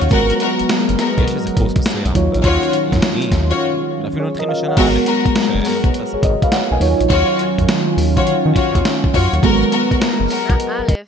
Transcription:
0.01 D#2, closed hi-hat
0.10 G#1 F#3 G#3 B3 F#4 A#4, kick, closed hi-hat
0.30 closed hi-hat
0.40 B3 F#4 A#4, closed hi-hat
0.59 F#1, closed hi-hat
0.69 snare, closed hi-hat
0.89 F#1, closed hi-hat
0.98 B3 F#4 A#4, snare, closed hi-hat
1.18 B1, kick, closed hi-hat
1.28 closed hi-hat
1.47 G#1, closed hi-hat
1.57 G#1, kick, closed hi-hat
1.76 kick, closed hi-hat
1.86 snare, closed hi-hat
2.05 B1, closed hi-hat
2.14 D#2 D#3 F#3 C#4 D#4 F4 C#5, kick, closed hi-hat
2.34 A#1, closed hi-hat
2.44 D#2 F4 F#4 C#5, kick, closed hi-hat
2.63 closed hi-hat
2.73 closed hi-hat
2.92 F#2, kick, snare, closed hi-hat
3.02 snare, closed hi-hat
3.22 closed hi-hat
3.31 D#2, kick, snare, closed hi-hat
3.50 F4 F#4 C#5, closed hi-hat
4.20 G#4 C#5
4.39 A#4 D#5
4.49 A#4 F5
4.68 C#5 F#5
4.77 G#1 F#3 G#3 B3 F#4 G#4 A#4, kick, closed hi-hat, crash
4.86 A#4
5.06 B3 F#4 A#4, closed hi-hat
5.26 F#1, kick, closed hi-hat
5.35 snare, closed hi-hat
5.55 F#1
5.64 B3 F#4 A#4, open hi-hat
5.84 B1, kick, closed hi-hat
5.94 closed hi-hat
6.13 G#1 G#4 C#5
6.23 G#1 A#4 D#5, kick, closed hi-hat
6.42 B4 F5, kick, closed hi-hat
6.52 C#5 F#5, snare, closed hi-hat
6.71 B1 D#5 G#5
6.80 D#2 D#3 F#3 C#4 D#4 F4 C#5, open hi-hat
7.00 A#1, closed hi-hat
7.10 D#2 F4 F#4 C#5, kick, closed hi-hat
7.39 closed hi-hat
7.58 F#2, kick, closed hi-hat
7.68 snare, closed hi-hat
7.97 D#2, open hi-hat
8.16 F4 F#4 C#5, kick, closed hi-hat
8.27 D#3, closed hi-hat
8.46 D#3
8.55 F4 F#4 C#5, kick, closed hi-hat
8.75 D#2, kick, closed hi-hat
8.85 snare, closed hi-hat
9.04 kick
9.13 F#2 F4 F#4 C#5, kick, open hi-hat
9.33 D#2, closed hi-hat
9.42 G#1 G#3 B3 F#4 A4 A#4, kick, closed hi-hat
9.51 A#4
9.72 B3 F#4 A#4, closed hi-hat
9.91 F#1, kick, closed hi-hat
10.01 snare, closed hi-hat
10.20 F#1
10.30 B3 F#4 A#4, open hi-hat
10.50 B1, kick, closed hi-hat
10.60 closed hi-hat
10.79 G#1
10.88 G#1, kick, closed hi-hat

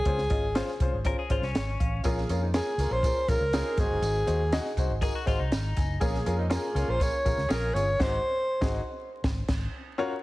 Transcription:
Already playing: G#4
0.05 C#2 C#3 C#4 F4 G#4 C5, kick, closed hi-hat
0.18 snare
0.30 G#1 C#4 F4 G#4 D#5, kick, closed hi-hat
0.55 C#4 F4 G#4 C5, snare, closed hi-hat
0.68 snare
0.80 C2 C#4 F4 G#4 C5, kick, closed hi-hat
0.93 G#1
1.05 C#4 F4 G#4 A#4 C5, kick, closed hi-hat
1.19 G#4
1.30 G#1 C#4 F4 G#4 C5, kick, closed hi-hat
1.42 C2 C#4, snare
1.55 G#1 C#5, snare, closed hi-hat
1.80 A1 F5, kick, closed hi-hat
2.03 A#1 A#2 C#4 F4 G#4 A#4, kick, closed hi-hat, tambourine
2.17 snare
2.29 F2 C#4 F4 G#4 A#4, closed hi-hat, tambourine
2.42 G#3 C4 D#4
2.54 A#3 C#4 F4 G#4 A#4, snare, closed hi-hat, tambourine
2.78 C#2 A#3 C#4 F4 G#4 A#4, closed hi-hat, tambourine
2.90 A#1 C5
3.03 C#4 F4 G#4 A#4, kick, closed hi-hat, tambourine
3.28 A#1 C#4 F4 G#4 A#4, kick, closed hi-hat, tambourine
3.40 C#2
3.53 C4 C#4 D#4 F4 G#4 A#4, snare, closed hi-hat, tambourine
3.77 G#1 G#2 D#4 F#4 G#4 C5, kick, closed hi-hat, tambourine
3.90 F#1
4.02 G#1, closed hi-hat, tambourine
4.26 D#2 D#4 F#4 G#4 C5, closed hi-hat, tambourine
4.52 D#4 F#4 G#4 D#5, snare, closed hi-hat, tambourine
4.65 snare
4.77 C2 D#4 F#4 G#4 C5, kick, closed hi-hat, tambourine
4.89 G#1
5.01 D#4 F#4 G#4 A#4, kick, closed hi-hat, tambourine
5.15 F#4
5.26 G#1 D#4 F4 F#4 G#4 C5, kick, closed hi-hat, tambourine
5.39 C2 D#4
5.52 G#1 A#5, snare, closed hi-hat, tambourine
5.76 F#1 G#5, kick, closed hi-hat, tambourine
6.00 A#1 A#2 C#4 F4 G#4 A#4, kick, closed hi-hat, tambourine
6.14 snare
6.26 F2 C#4 F4 G#4 A#4, closed hi-hat, tambourine
6.38 G#3 C4 D#4
6.49 A#3 C#4 F4 G#4 A#4, snare, closed hi-hat, tambourine
6.54 G#4
6.74 C#2 A#3 C#4 F4 G#4 A#4, closed hi-hat, tambourine
6.88 A#1 C5
7.00 C#4 F4 G#4 A#4 C#5, kick, closed hi-hat, tambourine
7.25 A#1 C#4 F4 G#4 A#4, kick, closed hi-hat, tambourine
7.37 C#2, snare
7.48 A#1 C#4 F4 G#4 A#4, snare, closed hi-hat, tambourine
7.74 G1 C#4 F4 G#4 C#5, closed hi-hat, tambourine
7.99 G#1 G#2 D#4 F#4 G#4 C5, kick, snare, crash
8.61 G#1 D#4 F#4 G#4 D#5, kick, snare
9.24 G#1, kick, snare
9.48 G#1, kick, snare, crash
9.98 C#4 F4 F#4 A#4 C#5

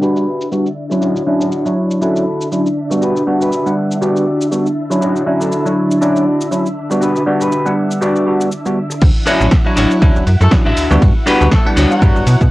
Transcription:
Already playing: D4 E5
0.01 G3 B3 D4 F#4 G4 B4, cabasa
0.16 cabasa
0.41 cabasa
0.52 G3 B3 D4 F#4, cabasa
0.66 cabasa
0.90 F#3 C#4 D4 E4, muted clean electric guitar stroke, cabasa
1.01 D4 E4 F#4 C#5 E5, cabasa
1.16 cabasa
1.26 F#3 C#4 D4 E4
1.40 D4 E4 F#4 C#5, cabasa
1.52 cabasa
1.66 F#3 D4 E4 C#5, cabasa
1.91 cabasa
2.01 F#3 C#4 D4 E4 F#4 A4, cabasa
2.16 cabasa
2.41 cabasa
2.52 F#3 C#4 D4 E4, cabasa
2.66 cabasa
2.90 G3 B3 D4 F#4, muted clean electric guitar stroke, cabasa
3.01 F#4 G4 B4, cabasa
3.16 cabasa
3.26 G3 B3 D4 F#4
3.40 F#4 G4 B4, cabasa
3.52 cabasa
3.66 G3 B3 D4 F#5, cabasa
3.91 cabasa
4.01 G3 B3 D4 F#4 G4 D5, cabasa
4.16 cabasa
4.41 cabasa
4.51 G3 B3 D4 F#4, cabasa
4.66 cabasa
4.90 F#3 C#4 D4 E4, muted clean electric guitar stroke, cabasa
5.01 D4 E4 F#4 C#5, cabasa
5.16 cabasa
5.26 F#3 C#4 D4 E4
5.40 D4 E4 F#4 A4, cabasa
5.52 cabasa
5.65 F#3 D4 E4 C#5, cabasa
5.91 cabasa
6.01 F#3 C#4 D4 E4 F#4 D5, cabasa
6.16 cabasa
6.41 cabasa
6.51 F#3 C#4 D4 E4, cabasa
6.66 cabasa
6.90 G3 B3 D4 F#4, muted clean electric guitar stroke, cabasa
7.01 F#4 G4 B4, cabasa
7.16 cabasa
7.26 G3 B3 D4 F#4
7.40 F#4 G4 B4, cabasa
7.52 cabasa
7.65 G3 B3 D4 F#5, cabasa
7.91 cabasa
8.01 G3 B3 D4 F#4 G4 D5, cabasa
8.16 cabasa
8.26 G3 B3 D4 F#4
8.41 cabasa
8.52 cabasa
8.66 G3 B3 D4 F#4, cabasa
8.90 muted clean electric guitar stroke, cabasa
9.02 D2 E4 F#5, kick, ride, crash, cabasa
9.26 F#3 C#4 D4 E4 F#4 C#5, cross-stick, open hi-hat, cabasa
9.41 A1, cabasa
9.51 kick, snare, ride, cabasa
9.65 F#3 D4 E4 C#5, muted clean electric guitar stroke
9.76 A1 D4 E4 F#4 C#5, open hi-hat, cabasa
9.91 cabasa
10.01 D2 F#3 C#4 D4 E4, muted clean electric guitar stroke, kick, ride, cabasa
10.16 D1, cabasa
10.27 F#2, open hi-hat, cabasa
10.41 F#2 A3 A4, cabasa
10.51 F#3 C#4 D4 E4, kick, snare, ride, cabasa
10.65 A1 D4 E4 F#4 E5
10.77 D2, open hi-hat, cabasa
10.91 D2 G3 B3 D4 F#4, cabasa
11.02 G2, kick, ride, cabasa
11.26 G3 B3 D4 F#4 G4 B4, cross-stick, open hi-hat, cabasa
11.41 D2, cabasa
11.51 A3 A4, kick, snare, ride, cabasa
11.65 G3 B3 D4 F#5, muted clean electric guitar stroke
11.76 D2 D4 F#4 G4 C#5, open hi-hat, cabasa
11.91 F#3 F#4, cabasa
12.01 G2 G3 B3 D4 F#4, muted clean electric guitar stroke, kick, ride, cabasa
12.16 G1, cabasa
12.27 B2, open hi-hat, cabasa
12.41 B2, kick, cabasa

